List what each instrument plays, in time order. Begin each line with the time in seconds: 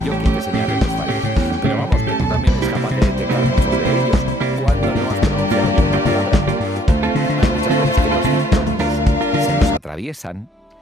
Already playing: string section G3, violin section G4 G5
0.00 slap bass A1, string section A3 C#4
0.12 clean electric guitar A3 C#4 G4, closed hi-hat
0.26 clean electric guitar A3 C#4 G4, kick, closed hi-hat, muted conga
0.40 muted clean electric guitar stroke, closed hi-hat
0.53 slap bass A2, clean electric guitar A3 C#4 G4, open hi-hat, muted conga
0.67 slap bass A2, clean electric guitar A3 C#4 G4, closed hi-hat
0.81 slap bass A1, kick, snare, clap, closed hi-hat, high conga
0.95 muted clean electric guitar stroke, closed hi-hat
1.08 slap bass A2, clean electric guitar A3 C#4 G4, open hi-hat
1.23 slap bass A2, muted clean electric guitar stroke, closed hi-hat, low conga
1.35 slap bass E2, muted clean electric guitar stroke, kick, snare, muted conga
1.51 muted clean electric guitar stroke, snare
1.64 slap bass A2, clean electric guitar A3 C#4 G4, low conga
1.79 muted clean electric guitar stroke, high tom
1.92 slap bass A2, violin section A4 A5, muted clean electric guitar stroke, kick, mid tom, high conga
2.07 clean electric guitar A3 C#4 G4, high conga
2.20 slap bass B1, floor tom
2.34 muted clean electric guitar stroke, floor tom
2.46 slap bass C2, string section C3 G3 A#3 E4, violin section G3 E4 C5, muted clean electric guitar stroke, kick, crash
2.62 clean electric guitar A#3 E4 G4, closed hi-hat
2.75 slap bass C3, clean electric guitar A#3 E4 G4, open hi-hat, muted conga
2.89 slap bass C3, closed hi-hat
3.02 slap bass C2, muted clean electric guitar stroke, kick, snare, clap, closed hi-hat, high conga
3.17 muted clean electric guitar stroke, closed hi-hat
3.29 slap bass C3, clean electric guitar A#3 E4 G4, open hi-hat
3.44 muted clean electric guitar stroke, closed hi-hat, low conga
3.58 slap bass C2, muted clean electric guitar stroke, kick, closed hi-hat, muted conga
3.72 clean electric guitar A#3 E4 G4, closed hi-hat
3.85 slap bass C3, clean electric guitar A#3 E4 G4, open hi-hat, low conga
4.00 muted clean electric guitar stroke, closed hi-hat
4.13 slap bass C2, kick, snare, clap, closed hi-hat, high conga
4.28 muted clean electric guitar stroke, closed hi-hat, high conga
4.40 slap bass C3, clean electric guitar A#3 E4 G4, open hi-hat
4.55 muted clean electric guitar stroke, closed hi-hat
4.67 slap bass G1, string section G3 D4 F4 A#4, violin section A#3 G4 D5, muted clean electric guitar stroke, kick, closed hi-hat, muted conga
4.83 clean electric guitar A#3 F4 G4, closed hi-hat
4.95 slap bass G2, clean electric guitar A#3 F4 G4, open hi-hat, muted conga
5.10 slap bass G2, muted clean electric guitar stroke, closed hi-hat
5.22 slap bass G1, muted clean electric guitar stroke, kick, snare, clap, closed hi-hat, high conga
5.38 muted clean electric guitar stroke, closed hi-hat
5.51 slap bass G2, clean electric guitar A#3 F4 G4, open hi-hat
5.64 muted clean electric guitar stroke, closed hi-hat, low conga
5.78 slap bass G1, muted clean electric guitar stroke, kick, closed hi-hat, muted conga
5.93 clean electric guitar A#3 F4 G4, closed hi-hat
6.05 slap bass G2, clean electric guitar A#3 F4 G4, open hi-hat, low conga
6.20 muted clean electric guitar stroke, closed hi-hat
6.32 slap bass G1, muted clean electric guitar stroke, kick, snare, clap, closed hi-hat, high conga
6.47 clean electric guitar A#3 F4 G4, closed hi-hat, high conga
6.60 slap bass G2, open hi-hat
6.76 muted clean electric guitar stroke, closed hi-hat
6.87 slap bass D2, string section D3 A3 C4, violin section A3 F4 C5, muted clean electric guitar stroke, kick, closed hi-hat, muted conga
7.03 clean electric guitar C4 F4 A4, closed hi-hat
7.15 slap bass D3, clean electric guitar C4 F4 A4, open hi-hat, muted conga
7.29 slap bass D3, closed hi-hat
7.42 slap bass D2, muted clean electric guitar stroke, kick, snare, clap, closed hi-hat, high conga
7.57 muted clean electric guitar stroke, closed hi-hat
7.69 slap bass D3, clean electric guitar C4 F4 A4, open hi-hat
7.85 closed hi-hat, low conga
7.97 slap bass D2, muted clean electric guitar stroke, kick, closed hi-hat, muted conga
8.11 clean electric guitar C4 F4 A4, closed hi-hat
8.24 slap bass D3, clean electric guitar C4 F4 A4, open hi-hat, low conga
8.39 muted clean electric guitar stroke, closed hi-hat
8.52 slap bass D2, kick, snare, clap, closed hi-hat, high conga
8.67 muted clean electric guitar stroke, closed hi-hat, high conga
8.79 slap bass D2, string section G3 A#3, clean electric guitar D4 F4 A#4, violin section D4 A#4 F5, snare, open hi-hat
8.94 muted clean electric guitar stroke, closed hi-hat
9.06 muted clean electric guitar stroke, kick, closed hi-hat, muted conga
9.21 clean electric guitar D4 F4 A#4, closed hi-hat
9.33 slap bass D3, clean electric guitar D4 F4 A#4, open hi-hat, muted conga
9.49 slap bass D3, closed hi-hat
9.61 slap bass D2, muted clean electric guitar stroke, kick, snare, clap, closed hi-hat, high conga